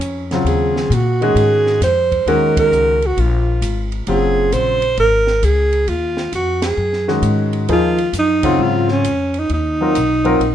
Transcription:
Already playing: C#4
0.00 F2, hi-hat pedal, ride
0.31 C#3 F#3 C4 F4, snare, ride
0.45 D#2 G#4, ride
0.76 snare
0.90 A#2, hi-hat pedal, ride
0.94 F#4
1.21 D#3 G#3 C#4 F#4 G#4, ride
1.35 G#2, ride
1.66 snare
1.81 F2 C5, snare, hi-hat pedal, ride
2.12 kick, ride
2.26 D#2 D#3 G#3 C#4 F#4 A#4, ride
2.57 A#4, kick, ride
2.72 C#2, hi-hat pedal
3.02 ride
3.07 F#4
3.17 A#1 F4, ride
3.62 G#1, hi-hat pedal, ride
3.92 ride
4.07 F#1 C#3 F#3 C4 F4 G#4, ride
4.52 A#1 C5, hi-hat pedal, ride
4.82 ride
4.97 G#1 A#4, ride
5.27 snare
5.42 C#2 G#4, hi-hat pedal, ride
5.73 ride
5.88 D#2 F4, ride
6.17 snare
6.32 F2 F#4, hi-hat pedal, ride
6.62 snare, ride
6.67 G#4
6.77 F#2
6.93 snare
7.08 D#3 G#3 C#4 F#4, snare
7.22 G#2, hi-hat pedal, ride
7.53 ride
7.68 D#2 F3 A#3 D#4 G#4, ride
7.73 F4
7.98 ride
8.13 F#2, hi-hat pedal, ride
8.19 D#4
8.43 C#3 F#3 C4 F4, kick, ride
8.59 G#2 F4
8.88 C#4, snare
9.04 F2, hi-hat pedal, ride
9.34 ride
9.39 D#4
9.49 D#2, ride
9.54 D#4
9.81 F#3 C4 F4 A#4
9.95 B1, hi-hat pedal, ride
10.24 F#3 C4 F4 A#4, ride
10.40 A#1, ride

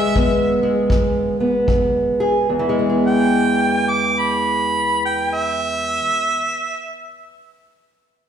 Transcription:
Already playing: E2 G#3 B3 G#4 E5
0.16 E2 B3, kick
0.63 G#3
0.90 E2, kick
1.40 B3
1.67 E2, kick
2.20 G#4
2.49 E2
2.59 E3
2.69 G#3
2.79 B3
2.90 G#4
3.07 G5
3.91 D6
4.20 B5
5.05 G5
5.34 E5

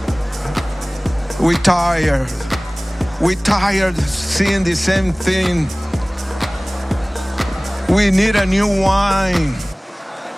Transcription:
0.08 G1, kick, closed hi-hat, shaker
0.21 closed hi-hat, shaker
0.32 open hi-hat, shaker
0.45 cross-stick, closed hi-hat, shaker
0.56 kick, clap, closed hi-hat, shaker
0.70 closed hi-hat, shaker
0.81 open hi-hat, shaker
0.94 closed hi-hat, shaker
1.06 kick, closed hi-hat, shaker
1.18 closed hi-hat, shaker
1.30 cross-stick, open hi-hat, shaker
1.43 closed hi-hat, shaker
1.54 kick, clap, closed hi-hat, shaker
1.67 closed hi-hat, shaker
1.79 open hi-hat, shaker
1.92 closed hi-hat, shaker
2.03 A1, kick, closed hi-hat, shaker
2.16 closed hi-hat, shaker
2.28 open hi-hat, shaker
2.40 cross-stick, closed hi-hat, shaker
2.52 kick, clap, closed hi-hat, shaker
2.65 closed hi-hat, shaker
2.76 open hi-hat, shaker
2.89 closed hi-hat, shaker
3.01 kick, closed hi-hat, shaker
3.14 closed hi-hat, shaker
3.25 cross-stick, open hi-hat, shaker
3.38 closed hi-hat, shaker
3.49 kick, clap, closed hi-hat, shaker
3.62 closed hi-hat, shaker
3.74 open hi-hat, shaker
3.87 closed hi-hat, shaker
3.98 D2, kick, closed hi-hat, shaker
4.11 closed hi-hat, shaker
4.23 open hi-hat, shaker
4.36 cross-stick, closed hi-hat, shaker
4.47 kick, clap, closed hi-hat, shaker
4.60 closed hi-hat, shaker
4.72 open hi-hat, shaker
4.84 closed hi-hat, shaker
4.96 kick, closed hi-hat, shaker
5.09 closed hi-hat, shaker
5.20 cross-stick, open hi-hat, shaker
5.33 closed hi-hat, shaker
5.44 kick, clap, closed hi-hat, shaker
5.58 closed hi-hat, shaker
5.69 open hi-hat, shaker
5.82 closed hi-hat, shaker
5.93 C2, kick, closed hi-hat, shaker
6.06 closed hi-hat, shaker
6.18 open hi-hat, shaker
6.31 cross-stick, closed hi-hat, shaker
6.42 kick, clap, closed hi-hat, shaker
6.55 closed hi-hat, shaker
6.67 open hi-hat, shaker
6.80 closed hi-hat, shaker
6.91 kick, closed hi-hat, shaker
7.04 closed hi-hat, shaker
7.16 cross-stick, open hi-hat, shaker
7.28 closed hi-hat, shaker
7.40 kick, clap, closed hi-hat, shaker
7.53 closed hi-hat, shaker
7.64 open hi-hat, shaker
7.77 closed hi-hat, shaker
7.88 G1, kick, closed hi-hat, shaker
8.01 closed hi-hat, shaker
8.13 open hi-hat, shaker
8.26 cross-stick, closed hi-hat, shaker
8.37 kick, clap, closed hi-hat, shaker
8.50 closed hi-hat, shaker
8.62 open hi-hat, shaker
8.75 closed hi-hat, shaker
8.86 kick, closed hi-hat, shaker
8.99 closed hi-hat, shaker
9.11 cross-stick, open hi-hat, shaker
9.23 closed hi-hat, shaker
9.35 kick, clap, closed hi-hat, shaker
9.48 closed hi-hat, shaker
9.59 open hi-hat, shaker

